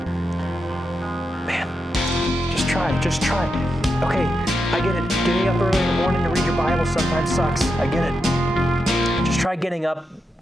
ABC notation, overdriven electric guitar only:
X:1
M:3/4
L:1/8
Q:1/4=95
K:Fm
V:1 name="Overdriven electric guitar" clef=bass
z6 | [F,,C,F,] [F,,C,] [F,,C,] [F,,C,] [F,,C,] [F,,C,] | [F,,C,] [F,,C,] [B,,F,B,] [B,,F,] [B,,F,B,] [B,,F,] | [F,,C,F,] [F,,C,] [F,,C,] [F,,C,] [F,,C,] [F,,C,] |
[F,,C,] [F,,C,] [F,,C,] [F,,C,] [B,,F,B,] [B,,F,] |]